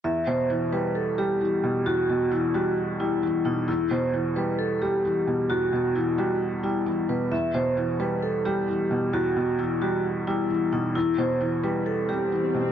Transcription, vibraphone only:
\new Staff \with { instrumentName = "Vibraphone" } { \time 4/4 \key e \minor \tempo 4 = 132 e''8 c''8 r8 b'8 a'8 g'4. | fis'4 e'8 fis'8 r8 e'4 dis'8 | e'8 c''8 r8 b'8 a'8 g'4. | fis'4 e'8 fis'8 r8 e'4 b'8 |
e''8 c''8 r8 b'8 a'8 g'4. | fis'4 e'8 fis'8 r8 e'4 dis'8 | e'8 c''8 r8 b'8 a'8 g'4. | }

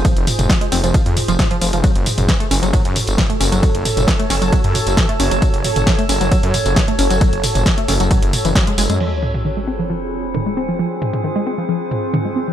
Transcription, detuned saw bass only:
\new Staff \with { instrumentName = "Detuned saw bass" } { \clef bass \time 4/4 \key ges \lydian \tempo 4 = 134 r16 f,,16 r16 f,,16 r8 f,,16 f,,16 r16 f,16 r16 f,,16 r8 f,,16 f,,16 | r16 ges,,16 r16 ges,,16 r8 ges,,16 ges,,16 r16 ges,16 r16 ges,,16 r8 ges,,16 ges,,16 | r16 ges,,16 r16 ges,,16 r8 ges,,16 ges,,16 r16 ges,16 r16 ges,,16 r8 ges,,16 ges,,16 | r16 ges,,16 r16 ges,,16 r8 ges,,16 ges,,16 r16 ges,16 r16 ges,,16 r8 ges,,16 ges,,16 |
r16 ges,,16 r16 ges,,16 r8 ges,,16 ges,,16 r16 ges,,16 r16 ges,,16 r8 ges,,16 ges,16 | r1 | r1 | }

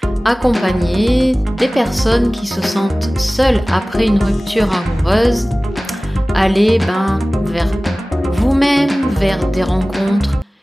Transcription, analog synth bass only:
\new Staff \with { instrumentName = "Analog synth bass" } { \clef bass \time 4/4 \key f \minor \tempo 4 = 115 f,,8 r16 f,,16 r16 f,,16 f,8 bes,,8 aes,,8 r8 g,,8 | f,,8 r16 f,8 r16 ees,8 aes,,8 c,8 f,16 r16 f,,16 g,,16 | f,,8 r16 f,,16 r16 f,,16 f,8 bes,,8 aes,,8 r8 g,,8 | f,,8 r16 f,8 r16 ees,8 aes,,8 c,8 f,16 r16 ees,16 des,16 |
ees,8 r16 ees,16 r16 ees,16 ees8 bes,8 ges,8 r8 des,8 | }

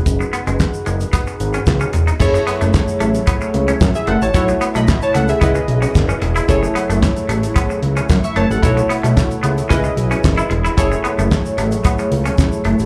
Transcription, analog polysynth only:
\new Staff \with { instrumentName = "Analog polysynth" } { \time 4/4 \key fis \dorian \tempo 4 = 112 << { r1 | r2. r16 <gis' e''>16 <a' fis''>16 <cis'' a''>16~ | <cis'' a''>16 r8 <dis'' b''>8 <cis'' a''>16 <a' fis''>16 <gis' e''>8 r4. r16 | r2. r16 <e'' cis'''>16 <cis'' a''>16 <a' fis''>16~ |
<a' fis''>16 r2. r8. | r1 | } \\ { <dis' fis' gis' b'>2.~ <dis' fis' gis' b'>8 r8 | <e' gis' a' cis''>1 | <e' fis' a' cis''>2 <e' gis' b' dis''>2 | <e' gis' a' cis''>1 |
<e' fis' a' cis''>2 <e' gis' b' dis''>2 | <e' gis' a' cis''>1 | } >> }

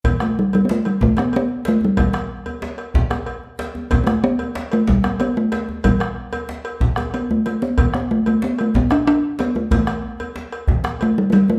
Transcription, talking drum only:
\new Staff \with { instrumentName = "Talking drum" } { \time 12/8 \key a \dorian \tempo 4. = 124 r8 a8 g8 g16. b32 a8 g8 a8 b8 b4 a8 g8 | g2. r2. | r16. b32 a8 b4. a8 g4 b8 a4 r8 | g2 r2 b8 a8 a8 b8~ |
b8 b8 a8 a8 b8 a8 b8 d'8 d'4 b8 a8 | a2. r4 a8 g16. a32 g8 a8 | }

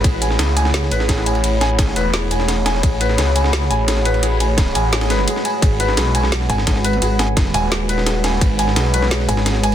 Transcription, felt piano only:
\new Staff \with { instrumentName = "Felt piano" } { \time 4/4 \key a \lydian \tempo 4 = 172 gis'8 gis''8 r8 gis''8 gis'8 b'8 gis'8 gis''8 | r8 gis''8 gis'8 b'8 gis'8 gis''8 r8 gis''8 | gis'8 b'8 gis'8 gis''8 r8 gis''8 gis'8 b'8 | gis'8 gis''8 r8 gis''8 gis'8 b'8 gis'8 gis''8 |
gis'8 b'8 gis'8 gis''8 r8 gis''8 gis'8 b'8 | gis'8 gis''8 r8 gis''8 gis'8 b'8 gis'8 gis''8 | r8 gis''8 gis'8 b'8 gis'8 gis''8 r8 gis''8 | }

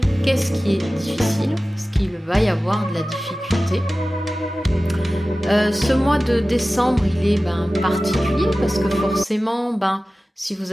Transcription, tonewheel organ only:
<<
  \new Staff \with { instrumentName = "Tonewheel organ" } { \time 12/8 \key e \major \tempo 4. = 52 b4. r2 <c'' cis''>16 dis''16 cis''16 <c'' cis''>16 dis''16 cis''16 b'4~ | b'2 r2 e''8 d''8 b'8 d''8 | }
  \new Staff \with { instrumentName = "Tonewheel organ" } { \time 12/8 \key e \major <dis a cis'>4. <dis cis' a'>8 r2. dis'4 | <fis gis d'>1. | }
>>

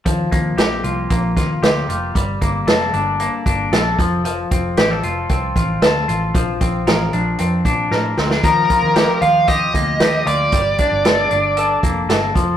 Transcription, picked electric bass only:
\new Staff \with { instrumentName = "Picked electric bass" } { \clef bass \time 4/4 \key ees \lydian \tempo 4 = 115 ees,8 ees,8 bes,,8 c,8 bes,,8 ees,8 d,8 f,,8 | g,,8 g,,8 f,,8 g,,8. r16 g,,8 bes,,8 f,,8~ | f,,8 f,,8 a,,8 f,,8 c,8 a,,8 d,8 a,,8 | bes,,8 bes,,8 a,,8 bes,,8 f,8 bes,8 a,8 d,8 |
ees,8 r16 ees,8 r16 ees,4 d,8 ees,8 d,8 | g,,8 r16 g,,8. g,,4 f,,8 g,,8 f,,8 | }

